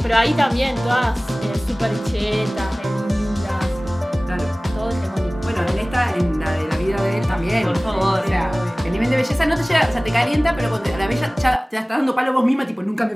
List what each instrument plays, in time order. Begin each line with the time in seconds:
Already playing: pipe organ D3 F3 A#3
0.00 analog synth bass A#1, kick, tambourine
0.13 snare, shaker
0.25 analog synth bass A#2, tine electric piano A#3 F4 D5, snare, open hi-hat, tambourine, shaker
0.39 snare, shaker
0.51 analog synth bass A#1, kick, snare, closed hi-hat, tambourine, shaker
0.65 snare, shaker
0.77 analog synth bass A#2, tine electric piano A#3 F4 D5, snare, open hi-hat, tambourine, shaker
0.91 snare, shaker
1.02 analog synth bass C2, pipe organ E3 G3 C4, kick, snare, closed hi-hat, tambourine, shaker
1.16 snare, shaker
1.28 analog synth bass C3, tine electric piano G3 E4 C5, snare, open hi-hat, tambourine, shaker
1.42 analog synth bass C3, snare, shaker
1.54 analog synth bass C2, kick, snare, closed hi-hat, tambourine, shaker
1.68 snare, shaker
1.80 analog synth bass C3, tine electric piano G3 E4 C5, snare, open hi-hat, tambourine, shaker
1.94 snare, shaker
2.06 analog synth bass C2, kick, snare, closed hi-hat, tambourine, shaker
2.20 snare, shaker
2.32 analog synth bass C3, tine electric piano G3 E4 C5, snare, open hi-hat, tambourine, shaker
2.46 snare, shaker
2.58 analog synth bass C2, snare, closed hi-hat, tambourine, shaker
2.72 snare, shaker
2.83 analog synth bass C3, tine electric piano G3 E4 C5, open hi-hat, tambourine, shaker
2.98 shaker
3.09 analog synth bass F1, pipe organ F3 A3 C4, tine electric piano A3 C4 F4 C5, analog synth lead D5, kick, closed hi-hat, crash, tambourine, shaker
3.23 shaker
3.36 analog synth bass F2, open hi-hat, tambourine, shaker
3.49 analog synth bass F2, analog synth lead C5, shaker
3.61 analog synth bass F1, tine electric piano A3 C4 F4 C5, analog synth lead C5, kick, snare, clap, closed hi-hat, tambourine, shaker
3.75 shaker
3.87 analog synth bass F2, open hi-hat, shaker
4.01 analog synth lead D5, shaker
4.13 analog synth bass F1, tine electric piano A3 C4 F4 C5, kick, closed hi-hat, tambourine, shaker
4.27 shaker
4.39 analog synth bass F2, analog synth lead D5, open hi-hat, tambourine, shaker
4.53 shaker
4.65 analog synth bass F1, tine electric piano A3 C4 F4 C5, kick, snare, clap, closed hi-hat, tambourine, shaker
4.79 shaker
4.91 analog synth bass F2, open hi-hat, tambourine, shaker
5.05 shaker
5.16 analog synth bass F1, tine electric piano A3 C4 F4 A4, pipe organ D4, analog synth lead D5, kick, closed hi-hat, tambourine, shaker
5.30 shaker
5.43 analog synth bass F2, open hi-hat, tambourine, shaker
5.56 analog synth bass F2, analog synth lead C5, shaker
5.68 analog synth bass F1, tine electric piano A3 C4 F4 D5, analog synth lead C5, kick, snare, clap, closed hi-hat, tambourine, shaker
5.82 shaker
5.94 analog synth bass F2, open hi-hat, tambourine, shaker
6.08 analog synth lead D5, shaker
6.20 analog synth bass F1, tine electric piano A3 C4 F4 G4, kick, closed hi-hat, tambourine, shaker
6.34 shaker
6.46 analog synth bass F2, analog synth lead D5, open hi-hat, tambourine, shaker
6.60 shaker
6.72 analog synth bass F1, tine electric piano A3 C4 F4 C5, analog synth lead C5, kick, snare, clap, closed hi-hat, tambourine, shaker
6.86 shaker
6.97 analog synth bass A#2, tine electric piano A#3 D4 F4 D5, pipe organ A#3, analog synth lead D5, open hi-hat, tambourine, shaker
7.11 shaker
7.23 analog synth lead D5, kick, closed hi-hat, tambourine, shaker
7.37 shaker
7.49 analog synth bass A#2, open hi-hat, tambourine, shaker
7.63 analog synth bass A#2, analog synth lead C5, shaker
7.75 analog synth bass A#1, tine electric piano A#3 D4 F4 D5, analog synth lead C5, kick, snare, clap, closed hi-hat, tambourine, shaker
7.89 shaker
8.01 analog synth bass A#2, open hi-hat, shaker
8.15 analog synth lead D5, shaker
8.27 analog synth bass A#1, tine electric piano A#3 D4 F4 F5, kick, closed hi-hat, tambourine, shaker
8.41 shaker
8.53 analog synth bass A#2, analog synth lead D5, open hi-hat, tambourine, shaker
8.67 shaker
8.78 analog synth bass A#1, tine electric piano A#3 D4 F4 D5, kick, snare, clap, closed hi-hat, tambourine, shaker
8.93 shaker
9.04 analog synth bass A#2, open hi-hat, tambourine, shaker
9.18 shaker
9.30 analog synth bass A#1, tine electric piano A#3 D4 F4 D5, analog synth lead D5, kick, closed hi-hat, tambourine, shaker
9.44 shaker
9.56 analog synth bass A#2, open hi-hat, tambourine, shaker
9.70 analog synth bass A#2, analog synth lead C5, shaker
9.82 analog synth bass A#1, tine electric piano A#3 D4 F4 D5, analog synth lead C5, kick, snare, clap, closed hi-hat, tambourine, shaker
9.96 shaker
10.08 analog synth bass A#2, open hi-hat, tambourine, shaker
10.22 analog synth lead D5, clap, shaker
10.33 analog synth bass A#1, tine electric piano A#3 D4 F4 D5, kick, closed hi-hat, tambourine, shaker
10.47 shaker
10.60 analog synth bass A#2, analog synth lead D5, open hi-hat, tambourine, shaker
10.74 shaker
10.85 analog synth bass A#1, tine electric piano A#3 D4 F4 G4, analog synth lead C5, kick, snare, clap, closed hi-hat, tambourine, shaker
10.99 shaker
11.11 analog synth bass A#2, analog synth lead D5, open hi-hat, tambourine, shaker
11.25 shaker
11.37 analog synth bass F1, tine electric piano A3 C4 F4 C5, pipe organ A3 C4, analog synth lead D5, kick, closed hi-hat, tambourine, shaker
11.51 shaker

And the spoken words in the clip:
Pero ahí también, todas eh, super chetas, re lindas. Claro. Todo hegemónico. Bueno, en esta, en la de la vida de él también. por favor. O sea, Sí, el nivel de belleza no te llega, o sea, te calienta, pero cuando a la bella ya te la estás dando palo vos misma, tipo, nunca me